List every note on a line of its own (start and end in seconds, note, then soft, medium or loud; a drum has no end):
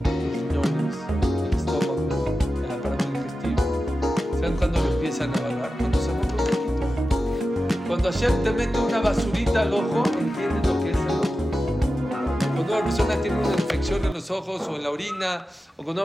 0.05 0.28 D#2 loud
0.05 4.72 C#3 medium
0.05 2.09 F#3 medium
0.05 2.09 A#3 medium
0.05 0.17 C#4 medium
0.05 0.83 C#4 medium
0.05 2.09 D#4 loud
0.05 0.83 F4 medium
0.05 0.83 F#4 medium
0.05 0.84 A#4 medium
0.05 kick loud
0.05 crash medium
0.20 closed hi-hat soft
0.34 0.47 A#3 medium
0.34 closed hi-hat medium
0.50 0.61 D#2 loud
0.50 muted clean electric guitar stroke soft
0.50 closed hi-hat soft
0.64 0.86 D#3 loud
0.64 snare loud
0.64 clap loud
0.79 0.90 A#3 medium
0.79 closed hi-hat soft
0.93 muted clean electric guitar stroke medium
0.93 closed hi-hat medium
1.09 1.20 D#2 loud
1.09 1.20 G#3 medium
1.09 closed hi-hat soft
1.22 1.45 F#2 loud
1.22 1.35 A#3 medium
1.22 1.52 C#4 medium
1.22 1.52 F4 medium
1.22 1.52 F#4 medium
1.22 1.52 G#4 loud
1.22 kick loud
1.22 closed hi-hat medium
1.38 closed hi-hat medium
1.52 1.75 D#2 medium
1.52 muted clean electric guitar stroke soft
1.52 kick loud
1.52 closed hi-hat medium
1.67 2.11 C#4 loud
1.67 1.79 C#4 medium
1.67 2.11 F4 loud
1.67 2.11 F#4 medium
1.67 2.11 A#4 loud
1.67 closed hi-hat medium
1.82 muted clean electric guitar stroke medium
1.82 snare loud
1.82 clap loud
1.97 2.08 D#2 medium
1.97 closed hi-hat medium
2.10 2.23 C#2 loud
2.10 4.73 G#3 medium
2.10 7.07 B3 medium
2.10 2.23 C#4 medium
2.10 3.05 D#4 medium
2.10 2.18 E4 medium
2.10 4.73 F4 loud
2.10 3.05 G#4 medium
2.10 3.05 B4 loud
2.10 open hi-hat medium
2.17 3.08 F4 medium
2.26 2.37 G#1 loud
2.26 2.37 D#4 medium
2.26 closed hi-hat medium
2.40 2.63 C#2 loud
2.40 2.52 C#4 loud
2.40 kick medium
2.40 closed hi-hat loud
2.56 closed hi-hat soft
2.70 2.82 B3 medium
2.70 closed hi-hat medium
2.85 2.96 C#2 loud
2.85 muted clean electric guitar stroke soft
2.85 closed hi-hat soft
2.99 3.21 C#3 loud
2.99 snare loud
2.99 clap loud
3.15 3.26 B3 medium
3.15 closed hi-hat medium
3.29 muted clean electric guitar stroke soft
3.29 closed hi-hat medium
3.44 3.55 C#2 medium
3.44 3.55 A#3 medium
3.44 closed hi-hat soft
3.57 3.80 D#2 medium
3.57 3.70 B3 medium
3.57 3.87 D#4 medium
3.57 3.87 F4 medium
3.57 3.87 G#4 medium
3.57 3.87 B4 loud
3.57 kick loud
3.57 closed hi-hat loud
3.73 closed hi-hat medium
3.87 4.10 C#2 medium
3.87 muted clean electric guitar stroke soft
3.87 closed hi-hat medium
4.02 4.14 C#4 medium
4.02 4.51 D#4 medium
4.02 4.51 F4 medium
4.02 4.51 G#4 loud
4.02 4.51 A#4 loud
4.02 closed hi-hat soft
4.17 muted clean electric guitar stroke soft
4.17 snare loud
4.17 clap medium
4.33 4.43 C#2 medium
4.33 closed hi-hat medium
4.46 4.58 F1 medium
4.46 4.59 C#4 medium
4.46 open hi-hat medium
4.62 4.72 F#1 loud
4.62 4.73 D#4 medium
4.62 kick medium
4.62 closed hi-hat medium
4.75 4.98 B1 loud
4.75 7.09 D#3 medium
4.75 11.48 A#3 medium
4.75 5.54 C#4 medium
4.75 4.88 C#4 medium
4.75 5.54 D#4 medium
4.75 5.54 F#4 medium
4.75 7.09 F#4 loud
4.75 5.54 A#4 loud
4.75 kick medium
4.75 closed hi-hat loud
4.91 closed hi-hat soft
5.05 5.17 B3 medium
5.05 closed hi-hat medium
5.21 5.31 B1 loud
5.21 muted clean electric guitar stroke soft
5.21 closed hi-hat soft
5.35 5.57 B2 loud
5.35 snare loud
5.35 clap medium
5.50 5.61 B3 medium
5.50 closed hi-hat soft
5.64 muted clean electric guitar stroke soft
5.64 closed hi-hat medium
5.79 5.90 B1 loud
5.79 5.90 A#3 medium
5.79 closed hi-hat medium
5.93 6.16 C#2 medium
5.93 6.06 B3 medium
5.93 6.22 C#4 medium
5.93 6.22 D#4 medium
5.93 6.23 F#4 medium
5.93 6.23 A#4 loud
5.93 kick loud
5.93 closed hi-hat loud
6.09 closed hi-hat medium
6.23 6.45 B1 medium
6.23 muted clean electric guitar stroke soft
6.23 kick loud
6.23 closed hi-hat medium
6.38 6.86 C#4 medium
6.38 6.49 C#4 medium
6.38 6.86 D#4 loud
6.38 6.86 F#4 medium
6.38 6.87 A#4 loud
6.38 closed hi-hat medium
6.52 muted clean electric guitar stroke soft
6.52 snare loud
6.52 clap medium
6.68 6.78 B1 medium
6.68 closed hi-hat medium
6.82 6.93 B1 medium
6.82 6.94 C#4 medium
6.82 open hi-hat medium
6.97 7.08 C#2 medium
6.97 7.08 D#4 medium
6.97 closed hi-hat medium
7.10 7.33 F#1 loud
7.10 9.44 C#3 medium
7.10 9.44 F#3 medium
7.10 7.89 C#4 medium
7.10 7.23 C#4 medium
7.10 7.89 F4 medium
7.10 9.44 F4 loud
7.10 7.89 G#4 medium
7.10 7.89 A#4 loud
7.10 kick loud
7.10 closed hi-hat loud
7.26 closed hi-hat soft
7.41 7.53 A#3 medium
7.41 closed hi-hat medium
7.56 7.71 F#1 loud
7.56 muted clean electric guitar stroke soft
7.56 closed hi-hat soft
7.69 7.92 F#2 loud
7.69 snare loud
7.69 clap medium
7.85 7.97 A#3 medium
7.85 closed hi-hat medium
7.99 muted clean electric guitar stroke soft
7.99 kick loud
7.99 closed hi-hat medium
8.15 8.25 F#1 medium
8.15 8.26 G#3 medium
8.15 closed hi-hat soft
8.28 8.51 G#1 loud
8.28 8.41 F#3 medium
8.28 8.58 C#4 medium
8.28 8.58 F4 medium
8.28 8.58 G#4 medium
8.28 8.58 A#4 loud
8.28 kick loud
8.28 closed hi-hat loud
8.44 closed hi-hat medium
8.58 8.81 F#1 medium
8.58 muted clean electric guitar stroke soft
8.58 closed hi-hat medium
8.74 8.85 A#3 medium
8.74 9.22 C#4 loud
8.74 9.22 F4 medium
8.74 9.22 G#4 loud
8.74 9.22 A#4 loud
8.74 closed hi-hat medium
8.88 muted clean electric guitar stroke soft
8.88 snare medium
9.03 9.13 F#1 medium
9.03 snare medium
9.17 9.29 G#1 medium
9.17 9.30 A#3 medium
9.17 snare loud
9.32 9.43 A#1 medium
9.32 9.44 C#4 medium
9.32 snare medium
9.46 9.69 D#2 loud
9.46 14.12 C#3 medium
9.46 11.50 F#3 medium
9.46 10.25 C#4 medium
9.46 9.59 C#4 medium
9.46 11.50 D#4 loud
9.46 10.25 F4 medium
9.46 10.25 F#4 medium
9.46 10.25 A#4 loud
9.46 kick medium
9.46 closed hi-hat loud
9.62 closed hi-hat soft
9.76 9.88 A#3 medium
9.76 9.88 D#4 medium
9.76 9.88 F#4 medium
9.76 9.88 A#4 medium
9.76 closed hi-hat medium
9.91 10.02 D#2 loud
9.91 10.03 C#4 medium
9.91 10.03 F4 medium
9.91 10.03 G#4 medium
9.91 muted clean electric guitar stroke soft
9.91 closed hi-hat soft
10.05 10.28 D#3 loud
10.05 10.18 C#4 medium
10.05 10.18 D#4 medium
10.05 10.18 F#4 medium
10.05 snare loud
10.05 clap loud
10.20 10.32 A#3 medium
10.20 closed hi-hat medium
10.34 10.59 C#4 loud
10.34 10.59 F4 loud
10.34 10.59 G#4 loud
10.34 muted clean electric guitar stroke soft
10.34 closed hi-hat medium
10.50 10.61 D#2 loud
10.50 10.61 G#3 medium
10.50 closed hi-hat soft
10.64 10.86 F#2 medium
10.64 10.76 A#3 medium
10.64 10.93 C#4 loud
10.64 10.77 D#4 loud
10.64 10.93 F4 medium
10.64 10.93 F#4 medium
10.64 10.77 F#4 loud
10.64 10.93 G#4 loud
10.64 10.77 A#4 loud
10.64 kick loud
10.64 closed hi-hat loud
10.80 closed hi-hat medium
10.93 11.16 D#2 medium
10.93 11.17 C#4 loud
10.93 11.17 D#4 loud
10.93 11.17 F#4 loud
10.93 muted clean electric guitar stroke soft
10.93 kick loud
10.93 closed hi-hat medium
11.08 11.52 C#4 loud
11.08 11.20 C#4 medium
11.08 11.52 F4 medium
11.08 11.52 F#4 medium
11.08 11.52 G#4 loud
11.08 closed hi-hat medium
11.23 muted clean electric guitar stroke soft
11.23 snare loud
11.23 clap medium
11.38 11.49 D#2 medium
11.38 closed hi-hat medium
11.52 11.64 C#2 loud
11.52 14.12 G#3 medium
11.52 14.12 B3 medium
11.52 11.65 C#4 medium
11.52 12.47 D#4 medium
11.52 14.12 F4 loud
11.52 12.47 F4 medium
11.52 12.47 G#4 medium
11.52 12.47 B4 medium
11.52 open hi-hat medium
11.68 11.78 G#1 medium
11.68 11.79 D#4 medium
11.68 closed hi-hat medium
11.82 12.04 C#2 loud
11.82 11.94 C#4 medium
11.82 kick medium
11.82 closed hi-hat loud
11.97 closed hi-hat soft
12.11 12.23 B3 medium
12.11 12.24 D#4 medium
12.11 12.24 F#4 medium
12.11 12.24 A#4 medium
12.11 closed hi-hat medium
12.26 12.37 C#2 loud
12.26 12.38 C#4 medium
12.26 12.38 F4 medium
12.26 12.38 G#4 medium
12.26 muted clean electric guitar stroke soft
12.26 closed hi-hat soft
12.40 12.63 C#3 loud
12.40 12.53 B3 medium
12.40 12.53 C#4 medium
12.40 12.53 F4 loud
12.40 snare loud
12.40 clap loud
12.56 12.67 B3 medium
12.56 closed hi-hat medium
12.70 12.93 C#4 loud
12.70 12.94 F4 medium
12.70 12.93 G#4 loud
12.70 muted clean electric guitar stroke medium
12.70 closed hi-hat medium
12.85 12.96 C#2 medium
12.85 12.96 A#3 medium
12.85 closed hi-hat medium
12.99 13.22 D#2 loud
12.99 13.12 B3 loud
12.99 13.28 D#4 loud
12.99 13.12 D#4 medium
12.99 13.28 F4 medium
12.99 13.12 F#4 medium
12.99 13.29 G#4 medium
12.99 13.12 A#4 loud
12.99 13.29 B4 loud
12.99 kick loud
12.99 closed hi-hat loud
13.15 closed hi-hat medium
13.29 13.51 C#2 medium
13.29 13.52 B3 medium
13.29 13.52 C#4 loud
13.29 13.52 F4 loud
13.29 muted clean electric guitar stroke soft
13.29 closed hi-hat medium
13.44 13.56 C#4 medium
13.44 13.92 D#4 loud
13.44 13.92 F4 medium
13.44 13.92 G#4 medium
13.44 13.92 B4 loud
13.44 closed hi-hat medium
13.59 muted clean electric guitar stroke soft
13.59 snare loud
13.59 clap medium
13.73 13.84 C#2 medium
13.73 closed hi-hat medium
13.87 13.99 F1 medium
13.87 14.00 C#4 medium
13.87 open hi-hat medium
14.03 14.12 F#1 medium
14.03 14.12 D#4 medium
14.03 kick medium
14.03 closed hi-hat medium